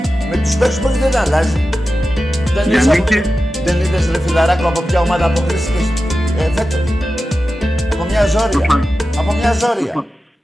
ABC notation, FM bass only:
X:1
M:4/4
L:1/16
Q:"Swing 16ths" 1/4=99
K:Ddor
V:1 name="FM bass" clef=bass
z2 D,,3 A,,,3 D,,3 A,,,3 D,,2- | D,, z D,,3 A,,,3 D,,3 D,,3 C,, z | z2 D,,3 A,,,3 D,,3 D,,3 C,, z | z2 D,,3 A,,,3 D,,3 D,,3 D,, z |]